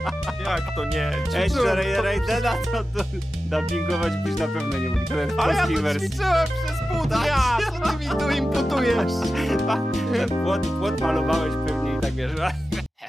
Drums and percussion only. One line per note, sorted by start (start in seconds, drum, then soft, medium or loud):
0.22 kick soft
0.22 hi-hat pedal medium
0.22 ride medium
0.45 ride medium
0.57 kick soft
0.57 ride medium
0.91 kick soft
0.91 hi-hat pedal medium
0.91 ride medium
1.13 ride soft
1.25 kick soft
1.25 ride medium
1.47 kick medium
1.60 kick soft
1.60 hi-hat pedal medium
1.60 ride medium
1.82 ride medium
1.95 kick soft
1.95 ride medium
2.17 kick soft
2.30 kick soft
2.30 hi-hat pedal medium
2.30 ride medium
2.52 ride soft
2.64 kick soft
2.64 ride medium
2.99 kick soft
2.99 hi-hat pedal medium
2.99 ride medium
3.21 ride medium
3.33 kick soft
3.33 ride medium
3.68 kick soft
3.68 hi-hat pedal medium
3.68 ride medium
3.90 snare soft
3.90 ride medium
4.03 kick soft
4.03 ride medium
4.25 snare soft
4.37 kick soft
4.37 hi-hat pedal medium
4.37 ride medium
4.60 ride medium
4.72 kick soft
4.72 ride medium
4.94 kick medium
5.06 kick soft
5.06 hi-hat pedal medium
5.06 ride medium
5.29 ride soft
5.41 kick soft
5.41 ride medium
5.64 snare soft
5.76 kick soft
5.76 hi-hat pedal medium
5.76 ride medium
5.99 ride soft
6.11 kick soft
6.11 ride medium
6.46 kick soft
6.46 hi-hat pedal medium
6.46 ride medium
6.68 ride medium
6.81 mid tom medium
6.93 mid tom medium
7.04 mid tom medium
7.14 snare medium
7.14 hi-hat pedal medium
7.37 kick medium
7.37 crash medium
7.50 kick soft
7.85 kick soft
7.85 snare medium
7.85 hi-hat pedal medium
7.85 ride medium
8.06 ride soft
8.19 kick soft
8.19 ride medium
8.54 kick soft
8.54 snare medium
8.54 hi-hat pedal medium
8.54 ride medium
8.77 ride soft
8.89 kick soft
8.89 ride medium
9.24 kick soft
9.24 snare medium
9.24 hi-hat pedal medium
9.24 ride medium
9.46 ride soft
9.59 kick soft
9.59 ride medium
9.93 kick soft
9.93 snare medium
9.93 hi-hat pedal medium
9.93 ride medium
10.06 snare soft
10.16 snare soft
10.16 ride soft
10.28 kick soft
10.28 ride medium
10.63 kick soft
10.63 snare medium
10.63 hi-hat pedal soft
10.63 ride medium
10.85 ride soft
10.98 kick soft
10.98 ride medium
11.32 kick soft
11.32 snare medium
11.32 hi-hat pedal medium
11.32 ride medium
11.67 kick soft
11.67 ride medium
12.02 kick soft
12.02 snare medium
12.02 hi-hat pedal medium
12.02 ride medium
12.37 kick soft
12.37 ride medium
12.72 kick soft
12.72 snare medium
12.72 hi-hat pedal medium
12.72 ride medium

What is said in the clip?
jak to nie? Ćwiczyłem to Raidena to do, dubbingować byś na pewno nie mógł. To nawet w Ale ja to wersji. ćwiczyłem przez pół Tak. dnia! Co ty mi tu imputujesz? Ten płot, płot malowałeś pewnie i tak wiesz.